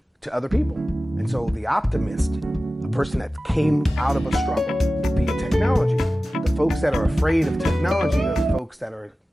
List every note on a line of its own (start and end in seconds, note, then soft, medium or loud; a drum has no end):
0.51 0.73 D2 medium
0.51 0.71 D3 medium
0.51 0.71 F#3 medium
0.51 0.71 A3 medium
0.51 0.71 C#4 medium
0.51 0.72 E4 medium
0.74 1.52 D3 medium
0.74 1.53 F#3 medium
0.74 1.53 A3 medium
0.74 1.53 C#4 medium
0.74 1.53 E4 medium
0.74 muted upright bass stroke soft
0.88 1.23 D2 medium
1.23 1.34 B2 medium
1.36 muted upright bass stroke soft
1.48 1.68 D2 medium
1.84 2.04 A1 medium
1.94 2.14 D3 medium
1.94 2.14 F#3 medium
1.94 2.14 A3 medium
1.94 2.14 C#4 medium
1.94 2.15 E4 medium
2.18 2.40 D2 medium
2.18 2.37 D3 medium
2.18 2.38 F#3 medium
2.18 2.38 A3 medium
2.18 2.38 C#4 medium
2.18 2.38 F#4 medium
2.41 3.19 D3 medium
2.41 3.19 F#3 medium
2.41 3.19 A3 medium
2.41 3.20 C#4 medium
2.41 3.20 F#4 medium
2.41 muted upright bass stroke soft
2.54 2.90 D2 medium
2.90 3.00 B2 medium
3.01 muted upright bass stroke soft
3.14 3.34 D2 medium
3.38 3.82 B5 medium
3.49 3.70 A1 medium
3.61 3.81 D3 medium
3.61 3.81 F#3 medium
3.61 3.81 A3 medium
3.61 3.81 C#4 medium
3.61 3.81 F#4 medium
3.85 4.09 D2 medium
3.85 kick medium
3.85 crash medium
3.98 4.14 D4 medium
4.08 4.19 C#2 medium
4.08 4.56 D3 medium
4.08 4.57 F#3 medium
4.08 4.57 A3 medium
4.08 4.57 C#4 medium
4.08 4.57 E4 medium
4.08 closed hi-hat medium
4.21 muted upright bass stroke soft
4.33 4.94 D2 medium
4.33 4.50 E4 medium
4.33 4.56 F#5 medium
4.33 snare medium
4.33 closed hi-hat medium
4.57 5.30 C#5 medium
4.57 closed hi-hat medium
4.67 4.77 D3 medium
4.67 4.78 F#3 medium
4.67 4.78 A3 soft
4.67 4.78 C#4 medium
4.67 4.86 E4 medium
4.67 4.79 F#4 medium
4.80 4.99 D3 medium
4.80 4.99 F#3 medium
4.80 5.00 A3 medium
4.80 5.00 C#4 medium
4.80 5.00 E4 medium
4.80 kick loud
4.80 closed hi-hat medium
5.03 5.80 D3 medium
5.03 5.80 F#3 medium
5.03 5.81 A3 medium
5.03 5.80 C#4 medium
5.03 5.21 D4 medium
5.03 5.81 F#4 medium
5.03 muted upright bass stroke soft
5.03 kick medium
5.03 closed hi-hat medium
5.16 5.37 D2 medium
5.28 5.45 E4 medium
5.28 5.52 B4 medium
5.28 closed hi-hat medium
5.40 muted upright bass stroke soft
5.51 5.72 F#2 loud
5.51 6.43 A4 medium
5.51 kick medium
5.51 closed hi-hat medium
5.65 5.81 D4 medium
5.75 5.96 B2 medium
5.75 closed hi-hat medium
5.98 6.20 F#2 medium
5.98 6.16 E4 medium
5.98 snare medium
5.98 closed hi-hat medium
6.23 snare soft
6.23 closed hi-hat medium
6.34 6.82 D3 medium
6.34 6.83 F#3 medium
6.34 6.83 A3 medium
6.34 6.83 C#4 medium
6.34 6.51 E4 medium
6.34 6.83 E4 medium
6.46 kick medium
6.46 closed hi-hat medium
6.70 6.91 D2 medium
6.70 6.87 D4 medium
6.70 6.93 F#5 medium
6.70 kick medium
6.70 closed hi-hat medium
6.93 7.07 D2 medium
6.93 7.17 D3 medium
6.93 7.17 F#3 medium
6.93 7.18 A3 medium
6.93 7.18 C#4 medium
6.93 7.11 E4 medium
6.93 7.18 E4 medium
6.93 7.16 D5 medium
6.93 closed hi-hat medium
7.05 7.16 D3 medium
7.17 7.42 E2 loud
7.17 kick medium
7.17 closed hi-hat medium
7.29 7.46 D4 medium
7.42 7.52 D2 medium
7.42 7.89 E3 medium
7.42 7.90 G3 medium
7.42 7.90 B3 medium
7.42 7.90 D4 medium
7.42 7.90 F#4 medium
7.42 snare soft
7.42 closed hi-hat medium
7.53 muted upright bass stroke soft
7.60 7.65 C#5 medium
7.65 8.27 E2 medium
7.65 7.82 E4 medium
7.65 7.90 B4 medium
7.65 snare medium
7.65 closed hi-hat medium
7.88 8.13 D5 medium
7.88 closed hi-hat medium
8.00 8.10 E3 medium
8.00 8.10 G3 medium
8.00 8.10 B3 medium
8.00 8.10 D4 medium
8.00 8.18 E4 medium
8.00 8.11 A4 medium
8.12 8.31 E3 medium
8.12 8.32 G3 medium
8.12 8.32 B3 medium
8.12 8.32 D4 medium
8.12 8.32 A4 medium
8.12 8.59 E5 medium
8.12 kick medium
8.12 closed hi-hat medium
8.36 8.59 E3 medium
8.36 8.59 G3 medium
8.36 8.59 B3 medium
8.36 8.53 D4 medium
8.36 8.59 D4 medium
8.36 8.59 E4 medium
8.36 muted upright bass stroke soft
8.36 kick medium
8.36 snare soft
8.36 closed hi-hat soft
8.49 8.59 E2 medium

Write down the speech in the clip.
to other people. And so the optimist, a person that came out of a struggle via technology, the folks that are afraid of technology are the folks that are